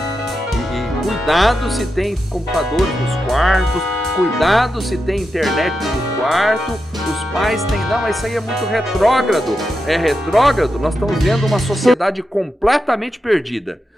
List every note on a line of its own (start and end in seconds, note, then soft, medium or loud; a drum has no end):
0.00 0.25 G#1 medium
0.00 0.16 C#4 medium
0.00 0.16 G#4 medium
0.00 0.16 B4 medium
0.00 0.16 E5 medium
0.17 0.28 C#4 medium
0.17 0.28 G#4 medium
0.17 0.28 B4 medium
0.17 0.28 E5 medium
0.27 0.62 G#2 medium
0.27 0.45 B3 medium
0.27 0.45 E4 medium
0.27 0.45 G#4 medium
0.27 0.45 C#5 loud
0.27 closed hi-hat medium
0.46 0.54 A#4 medium
0.52 0.92 G#3 medium
0.52 0.91 C#4 medium
0.52 0.92 E4 medium
0.52 0.92 B4 medium
0.52 kick medium
0.52 ride medium
0.65 1.37 E1 medium
0.89 0.98 E3 medium
0.89 1.01 B3 medium
0.89 0.98 B3 medium
0.89 1.02 C#4 medium
0.89 0.98 C#4 medium
0.89 1.02 D#4 medium
0.89 1.02 E4 medium
0.89 1.02 G#4 medium
0.89 0.98 G#4 medium
0.89 kick soft
1.03 1.39 G#3 medium
1.03 1.39 C#4 medium
1.03 1.40 E4 medium
1.03 1.39 A#4 medium
1.03 closed hi-hat soft
1.28 1.37 E4 medium
1.28 1.37 G#4 medium
1.28 1.37 B4 medium
1.28 1.37 C#5 medium
1.28 open hi-hat soft
1.41 2.00 G#1 medium
1.41 1.80 G#3 medium
1.41 1.80 C#4 medium
1.41 1.80 E4 medium
1.41 1.80 B4 medium
1.41 kick soft
1.41 open hi-hat soft
1.66 1.77 B3 medium
1.66 1.77 C#4 medium
1.66 1.78 D#4 medium
1.66 1.78 E4 medium
1.66 1.78 G#4 medium
1.79 closed hi-hat medium
2.04 muted upright bass stroke soft
2.04 open hi-hat soft
2.16 2.75 G#1 medium
2.16 kick soft
2.16 open hi-hat soft
2.45 2.78 B3 medium
2.45 2.78 F#4 medium
2.45 2.79 G#4 medium
2.45 2.78 D#5 medium
2.54 closed hi-hat medium
2.78 2.90 G#3 medium
2.78 2.90 B3 medium
2.78 2.90 D#4 medium
2.78 2.87 F#4 medium
2.78 2.91 F#4 medium
2.78 2.87 G#4 medium
2.78 2.91 A#4 medium
2.78 2.87 B4 medium
2.78 2.87 D#5 loud
2.78 muted upright bass stroke soft
2.78 kick medium
2.78 ride medium
2.83 3.18 B3 medium
2.83 3.18 F#4 medium
2.83 3.18 G#4 medium
2.83 3.19 C#5 medium
2.92 3.27 B1 medium
3.20 3.31 G#3 medium
3.20 3.31 D#4 medium
3.20 3.31 F#4 medium
3.20 3.31 B4 medium
3.29 3.64 A#1 medium
3.29 3.56 B3 medium
3.29 3.56 F#4 medium
3.29 3.55 G#4 medium
3.29 3.55 D#5 loud
3.29 closed hi-hat soft
3.54 4.81 D#4 medium
3.54 4.81 G#4 loud
3.54 4.81 B4 medium
3.54 4.81 F#5 loud
3.54 open hi-hat soft
3.66 4.02 D#2 medium
3.66 kick soft
3.66 open hi-hat soft
4.04 4.40 D#2 medium
4.04 closed hi-hat soft
4.29 4.40 G#3 medium
4.29 4.41 B3 medium
4.29 4.41 D#4 medium
4.29 4.38 F#4 medium
4.29 4.41 F#4 medium
4.29 4.38 G#4 medium
4.29 4.42 A#4 medium
4.29 4.38 B4 medium
4.29 4.38 D#5 medium
4.42 5.14 B1 medium
4.42 kick soft
4.42 open hi-hat soft
4.79 5.02 G#3 medium
4.79 5.02 B3 soft
4.79 5.02 D#4 soft
4.79 5.03 F#4 soft
4.79 5.03 B4 medium
4.79 closed hi-hat medium
5.17 5.89 D#2 medium
5.17 kick soft
5.17 open hi-hat soft
5.42 5.54 A#3 medium
5.42 5.54 C#4 medium
5.42 5.54 D#4 medium
5.42 5.79 D#4 medium
5.42 5.54 G4 medium
5.42 5.55 A#4 medium
5.42 5.78 A#4 medium
5.42 5.78 C#5 medium
5.42 5.78 G5 medium
5.42 snare medium
5.42 ride medium
5.80 5.94 C#4 medium
5.80 5.89 G4 medium
5.80 5.94 G4 medium
5.80 5.89 A#4 medium
5.80 5.94 A#4 medium
5.80 5.89 C#5 medium
5.80 5.89 D#5 loud
5.80 5.94 E5 medium
5.80 snare soft
5.80 open hi-hat soft
5.93 6.65 A#2 medium
5.93 6.19 C#4 medium
5.93 6.19 G4 medium
5.93 6.18 A#4 medium
5.93 6.19 D#5 medium
5.93 kick soft
5.93 open hi-hat soft
6.20 6.69 D#4 medium
6.20 6.69 A#4 medium
6.20 6.69 C#5 medium
6.20 6.69 G5 loud
6.31 6.53 A#3 soft
6.31 6.53 C#4 soft
6.31 6.54 D#4 soft
6.31 6.54 G4 soft
6.31 6.54 A#4 soft
6.31 closed hi-hat medium
6.56 6.64 G4 medium
6.56 6.64 A#4 medium
6.56 6.64 C#5 medium
6.56 6.64 D#5 medium
6.56 open hi-hat soft
6.68 7.40 D#2 medium
6.68 kick soft
6.68 open hi-hat soft
6.93 7.30 D#4 medium
6.93 7.30 A#4 medium
6.93 7.30 C#5 medium
6.93 7.30 G5 medium
6.93 snare medium
7.06 closed hi-hat soft
7.31 7.42 A#3 medium
7.31 7.43 C#4 medium
7.31 7.45 C#4 medium
7.31 7.43 D#4 medium
7.31 7.40 G4 medium
7.31 7.43 G4 medium
7.31 7.45 G4 medium
7.31 7.40 A#4 medium
7.31 7.43 A#4 medium
7.31 7.45 A#4 medium
7.31 7.40 C#5 medium
7.31 7.40 D#5 medium
7.31 7.45 E5 medium
7.44 7.79 G2 medium
7.44 7.70 C#4 medium
7.44 7.70 G4 medium
7.44 7.70 A#4 medium
7.44 7.70 D#5 medium
7.44 kick soft
7.44 open hi-hat soft
7.69 8.21 D#4 medium
7.69 8.21 A#4 medium
7.69 8.20 C#5 medium
7.69 8.21 G5 loud
7.69 kick medium
7.69 ride medium
7.81 8.16 D#2 medium
8.05 8.14 F#4 medium
8.05 8.14 G#4 medium
8.05 8.14 B4 medium
8.05 8.15 D#5 medium
8.19 8.91 G#2 medium
8.19 kick soft
8.19 open hi-hat soft
8.47 8.81 B3 medium
8.47 8.81 F#4 medium
8.47 8.81 G#4 medium
8.47 8.81 D#5 medium
8.57 closed hi-hat soft
8.82 8.96 A#3 medium
8.82 8.96 D#4 medium
8.82 8.90 F#4 medium
8.82 8.96 F#4 medium
8.82 8.90 G#4 medium
8.82 8.90 B4 medium
8.82 8.96 C#5 medium
8.82 8.91 D#5 loud
8.95 9.66 D#2 medium
8.95 9.34 G#3 medium
8.95 9.34 D#4 medium
8.95 9.34 B4 medium
8.95 kick soft
8.95 open hi-hat soft
8.99 9.34 F#4 medium
9.19 9.31 G#3 medium
9.19 9.31 B3 medium
9.19 9.31 D#4 soft
9.19 9.31 F#4 medium
9.19 9.32 A#4 medium
9.32 9.72 F#3 medium
9.32 9.72 B3 medium
9.32 9.71 D#4 medium
9.32 9.71 G#4 medium
9.32 closed hi-hat medium
9.45 snare soft
9.57 9.66 G4 medium
9.57 9.66 A#4 medium
9.57 9.66 C#5 medium
9.57 9.66 D#5 medium
9.57 snare soft
9.57 open hi-hat soft
9.70 10.29 D#2 medium
9.70 10.81 D#3 medium
9.70 10.81 A#3 medium
9.70 10.81 C#4 medium
9.70 10.80 G4 medium
9.70 kick soft
9.70 open hi-hat soft
10.08 closed hi-hat soft
10.32 10.44 A#2 medium
10.32 10.41 G4 medium
10.32 10.41 A#4 medium
10.32 10.41 C#5 medium
10.32 10.41 D#5 medium
10.32 open hi-hat soft
10.45 11.04 A#1 medium
10.45 kick soft
10.45 open hi-hat soft
10.69 10.81 A#3 medium
10.69 10.81 C#4 medium
10.69 10.82 D#4 medium
10.69 10.82 G4 medium
10.69 10.82 A#4 medium
10.83 high tom soft
10.95 high tom medium
11.07 11.20 A#1 medium
11.07 11.16 F#4 medium
11.07 11.16 G#4 medium
11.07 11.16 B4 medium
11.07 11.16 D#5 medium
11.07 mid tom medium
11.20 11.57 D#2 medium
11.20 kick medium
11.20 crash medium
11.46 snare soft
11.58 11.94 F#2 medium
11.58 kick soft
11.58 hi-hat pedal medium
11.58 ride medium
11.72 snare soft
11.82 11.94 G#3 medium
11.82 11.94 B3 medium
11.82 11.94 D#4 medium
11.82 11.94 F#4 medium
11.82 11.94 A#4 medium
11.82 snare soft
11.82 ride soft